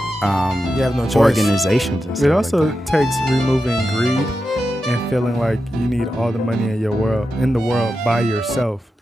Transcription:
0.00 0.19 A1 medium
0.00 0.14 C6 loud
0.12 0.27 B5 medium
0.24 0.58 B1 medium
0.24 0.37 D3 medium
0.24 0.37 F3 medium
0.24 0.37 B3 medium
0.24 0.37 D4 medium
0.24 0.37 G4 medium
0.24 0.53 A5 loud
0.51 0.67 F5 medium
0.64 1.27 C2 medium
0.64 0.87 C3 medium
0.64 0.88 G3 medium
0.64 0.87 G3 medium
0.64 0.88 B3 medium
0.64 0.87 B3 medium
0.64 0.88 C4 medium
0.64 0.88 E4 medium
0.64 0.87 E4 medium
0.64 0.88 G4 medium
0.64 0.87 G4 medium
0.64 0.91 E5 medium
0.91 1.07 G4 soft
1.03 1.15 C3 medium
1.03 1.15 G3 medium
1.03 1.15 B3 medium
1.03 1.16 E4 medium
1.03 1.16 G4 medium
1.03 1.29 B4 medium
1.30 1.46 D5 medium
1.42 1.76 D2 medium
1.42 1.65 C3 medium
1.42 1.65 G3 soft
1.42 1.66 B3 medium
1.42 1.65 E4 medium
1.42 1.65 G4 medium
1.42 1.69 E5 loud
1.69 1.77 B4 medium
1.81 2.15 E2 medium
1.81 1.93 C3 medium
1.81 1.94 G3 medium
1.81 1.93 B3 medium
1.81 1.94 E4 medium
1.81 1.94 G4 medium
2.08 2.20 A3 medium
2.08 2.20 C4 medium
2.08 2.20 E4 medium
2.08 2.20 F4 medium
2.08 2.20 A4 medium
2.20 2.84 F2 medium
2.20 2.43 F3 medium
2.20 2.43 A3 medium
2.20 2.44 C4 medium
2.20 2.44 E4 medium
2.20 2.44 A4 medium
2.60 2.72 F3 medium
2.60 3.20 A3 medium
2.60 2.72 A3 medium
2.60 3.20 C4 medium
2.60 2.72 C4 medium
2.60 3.20 E4 medium
2.60 2.72 E4 medium
2.60 3.21 F4 medium
2.60 3.20 A4 medium
2.60 2.72 A4 medium
2.87 3.03 G#5 loud
2.99 3.62 C2 medium
2.99 3.22 F3 medium
2.99 3.22 A3 medium
2.99 3.22 C4 medium
2.99 3.22 E4 medium
2.99 3.22 A4 medium
2.99 3.29 A5 loud
3.25 3.37 A3 medium
3.25 3.37 C4 medium
3.25 3.37 E4 medium
3.25 3.37 F4 medium
3.25 3.37 A4 medium
3.25 3.42 F5 loud
3.38 3.50 F3 medium
3.38 3.50 A3 medium
3.38 3.50 C4 medium
3.38 3.51 E4 medium
3.38 3.51 A4 medium
3.38 3.66 D5 medium
3.66 3.81 E5 loud
3.77 4.40 G2 medium
3.77 4.00 D3 medium
3.77 4.00 G3 medium
3.77 4.00 B3 medium
3.77 4.00 D4 medium
3.77 4.00 G4 medium
3.77 4.07 F5 loud
4.06 4.20 D5 loud
4.16 4.28 D3 medium
4.16 4.77 G3 medium
4.16 4.29 G3 medium
4.16 4.77 B3 medium
4.16 4.29 B3 medium
4.16 4.77 D4 medium
4.16 4.29 D4 medium
4.16 4.77 G4 medium
4.16 4.29 G4 medium
4.16 4.42 A#4 medium
4.16 4.77 B4 medium
4.43 4.59 C5 loud
4.55 5.18 D2 medium
4.55 4.78 D3 medium
4.55 4.79 G3 medium
4.55 4.79 B3 medium
4.55 4.79 D4 medium
4.55 4.79 G4 medium
4.55 4.82 B4 loud
4.83 4.90 D5 medium
4.95 5.07 D3 medium
4.95 5.07 G3 medium
4.95 5.07 B3 medium
4.95 5.07 D4 medium
4.95 5.07 G4 medium
5.21 5.33 B3 medium
5.21 5.33 C4 medium
5.21 5.33 E4 medium
5.21 5.33 G4 medium
5.21 5.33 B4 medium
5.34 5.97 C2 medium
5.34 5.57 C3 medium
5.34 5.57 G3 medium
5.34 5.57 B3 medium
5.34 5.57 E4 medium
5.34 5.58 G4 medium
5.73 5.85 C3 medium
5.73 5.86 G3 medium
5.73 5.86 B3 medium
5.73 5.86 E4 medium
5.73 5.86 G4 medium
5.99 6.11 B3 medium
5.99 6.11 C4 medium
5.99 6.11 E4 medium
5.99 6.11 G4 medium
5.99 6.11 B4 medium
6.13 6.76 G1 medium
6.13 6.35 C3 medium
6.13 6.36 G3 medium
6.13 6.36 B3 medium
6.13 6.36 E4 medium
6.13 6.36 G4 medium
6.38 6.50 B3 medium
6.38 6.50 C4 medium
6.38 6.51 E4 medium
6.38 6.51 G4 medium
6.38 6.51 C5 medium
6.52 6.64 C3 medium
6.52 6.64 G3 medium
6.52 6.65 B3 medium
6.52 6.65 E4 medium
6.52 6.65 G4 medium
6.91 7.54 C2 medium
6.91 7.14 C3 medium
6.91 7.14 G3 medium
6.91 7.14 B3 medium
6.91 8.01 B3 medium
6.91 8.01 C4 medium
6.91 8.01 E4 medium
6.91 7.14 E4 medium
6.91 8.02 G4 medium
6.91 7.14 G4 medium
6.91 8.01 B4 medium
7.31 7.43 C3 medium
7.31 7.43 G3 medium
7.31 7.43 B3 medium
7.31 7.43 E4 medium
7.31 7.43 G4 medium
7.57 7.72 F#5 medium
7.70 8.33 G1 medium
7.70 7.93 C3 medium
7.70 7.93 G3 medium
7.70 7.93 B3 medium
7.70 7.93 E4 medium
7.70 7.93 G4 medium
7.70 7.96 G5 medium
7.96 8.13 F5 loud
8.09 8.21 C3 medium
8.09 8.22 G3 medium
8.09 8.22 B3 medium
8.09 8.22 E4 medium
8.09 8.22 G4 medium
8.09 8.38 E5 medium
8.36 8.53 D5 loud
8.49 8.62 A1 medium
8.49 8.62 C#3 medium
8.49 8.62 E3 medium
8.49 8.62 A3 medium
8.49 8.62 C#4 medium
8.49 8.62 E4 medium
8.49 8.62 G4 medium
8.49 8.62 A4 medium
8.49 8.62 C#5 medium

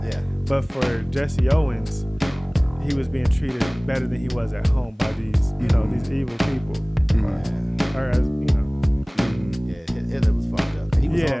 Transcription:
0.00 0.65 F#1 medium
0.12 closed hi-hat medium
0.47 shaker soft
0.69 muted fretless electric bass stroke soft
0.69 snare soft
0.81 1.48 F1 loud
0.81 snare loud
0.81 closed hi-hat medium
1.16 closed hi-hat soft
1.16 shaker soft
1.39 kick medium
1.51 2.18 G#1 loud
1.51 kick loud
1.51 closed hi-hat medium
1.86 shaker medium
2.20 2.54 F#1 loud
2.20 snare loud
2.20 closed hi-hat medium
2.55 3.44 E1 loud
2.55 kick loud
2.55 shaker medium
2.90 closed hi-hat loud
3.25 kick medium
3.25 shaker soft
3.48 muted fretless electric bass stroke soft
3.48 snare soft
3.60 4.27 A#1 loud
3.60 snare loud
3.60 closed hi-hat medium
3.95 closed hi-hat soft
3.95 shaker soft
4.30 4.85 G#1 medium
4.30 closed hi-hat medium
4.65 kick loud
4.65 closed hi-hat medium
4.65 shaker medium
4.88 muted fretless electric bass stroke soft
5.00 5.33 F#1 medium
5.00 snare loud
5.00 closed hi-hat medium
5.34 5.68 G1 medium
5.34 kick medium
5.34 shaker medium
5.69 6.24 F#1 loud
5.69 kick loud
5.69 closed hi-hat medium
6.04 shaker soft
6.28 muted fretless electric bass stroke soft
6.28 snare soft
6.39 7.06 G#1 loud
6.39 snare loud
6.39 closed hi-hat medium
6.74 closed hi-hat soft
6.74 shaker soft
6.97 kick medium
7.09 7.43 F1 medium
7.09 kick loud
7.09 closed hi-hat medium
7.44 7.77 A#1 medium
7.44 shaker medium
7.79 8.12 G#1 loud
7.79 snare loud
7.79 closed hi-hat medium
8.13 8.47 D2 medium
8.13 kick medium
8.13 shaker medium
8.48 9.03 C#2 loud
8.48 kick loud
8.48 closed hi-hat medium
8.83 kick medium
8.83 shaker soft
9.07 muted fretless electric bass stroke soft
9.07 snare soft
9.18 9.73 B1 medium
9.18 snare loud
9.18 closed hi-hat medium
9.53 closed hi-hat soft
9.53 shaker soft
9.76 muted fretless electric bass stroke soft
9.88 10.55 A#1 medium
9.88 closed hi-hat medium
10.23 kick loud
10.23 shaker medium
10.57 10.91 G#1 medium
10.57 snare loud
10.57 closed hi-hat medium
10.93 11.32 F#1 medium
10.93 kick loud
10.93 shaker medium
11.27 closed hi-hat loud

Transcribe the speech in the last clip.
Yeah. But for Jesse Owens, he was being treated better than he was at home by these, you know, these mm-hmm. evil people. Mm-hmm. Or, Yeah. or as you know, Mm-hmm. Yeah, Hitler was fucked up, and he was Yeah.